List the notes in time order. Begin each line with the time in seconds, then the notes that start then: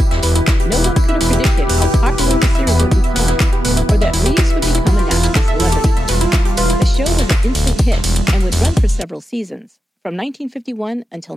Already playing: E2 B2 E3 E4 G4 B4
0.11 E1 E5, snare, closed hi-hat
0.23 E1 B4, open hi-hat, tambourine
0.35 E4, closed hi-hat
0.47 E4, kick, snare, clap, closed hi-hat, tambourine
0.60 G4, closed hi-hat
0.72 E1 B4, open hi-hat, tambourine
0.84 E4, closed hi-hat
0.96 E4, kick, closed hi-hat, tambourine
1.09 E5, closed hi-hat
1.21 E1 E4, open hi-hat, tambourine
1.33 G4, closed hi-hat
1.45 E4 G4, kick, snare, clap, closed hi-hat, tambourine
1.57 E5, closed hi-hat
1.69 E1 B4, open hi-hat
1.82 E4, closed hi-hat
1.94 E4, kick, closed hi-hat, tambourine
2.06 E1 G4, closed hi-hat
2.18 E1 E4 B4, open hi-hat, tambourine
2.31 E4, closed hi-hat
2.42 E4, kick, snare, clap, closed hi-hat, tambourine
2.55 E5, closed hi-hat
2.67 E1 B3 E4, open hi-hat, tambourine
2.79 G4, closed hi-hat
2.91 E4, kick, closed hi-hat, tambourine
3.03 E5, closed hi-hat
3.16 E1 B4, open hi-hat, tambourine
3.28 E4, snare, closed hi-hat
3.40 E4, kick, snare, clap, closed hi-hat, tambourine
3.53 G4, closed hi-hat
3.65 D1 B4, open hi-hat, tambourine
3.77 E4, closed hi-hat
3.89 E4, kick, closed hi-hat, tambourine
4.01 E1 E5, snare, closed hi-hat
4.13 E1 E4, open hi-hat, tambourine
4.26 G4, closed hi-hat
4.37 E4, kick, snare, clap, closed hi-hat, tambourine
4.50 E5, closed hi-hat
4.62 E1 B4, open hi-hat, tambourine
4.75 E4, closed hi-hat
4.87 G3 A3 E4 F4, kick, closed hi-hat, ride, tambourine
4.99 G4, closed hi-hat
5.11 E1 B4, open hi-hat, ride, tambourine
5.23 E4, closed hi-hat
5.35 E4 A4, kick, snare, clap, closed hi-hat, ride, tambourine
5.48 E5, closed hi-hat
5.60 E1 E4, open hi-hat, ride
5.72 G4, closed hi-hat
5.84 E4, kick, closed hi-hat, ride, tambourine
5.97 E1 E5, closed hi-hat
6.08 E1 F4 B4, open hi-hat, ride, tambourine
6.21 E4, closed hi-hat
6.33 E4, kick, snare, clap, closed hi-hat, ride, tambourine
6.45 G4, closed hi-hat
6.57 E1 F4 B4, open hi-hat, ride, tambourine
6.70 E4, closed hi-hat
6.82 kick, closed hi-hat, ride, tambourine
6.94 closed hi-hat
7.06 E1, open hi-hat, ride, tambourine
7.19 snare, closed hi-hat
7.30 kick, snare, clap, closed hi-hat, ride, tambourine
7.43 closed hi-hat
7.55 D1, open hi-hat, ride, tambourine
7.67 closed hi-hat
7.79 kick, closed hi-hat, ride, tambourine
7.91 E1, snare, closed hi-hat
8.04 E1, open hi-hat, ride, tambourine
8.16 closed hi-hat
8.28 kick, snare, clap, closed hi-hat, ride, tambourine
8.40 closed hi-hat
8.52 E1, open hi-hat, ride, tambourine
8.65 closed hi-hat
8.77 kick, closed hi-hat, ride
8.89 closed hi-hat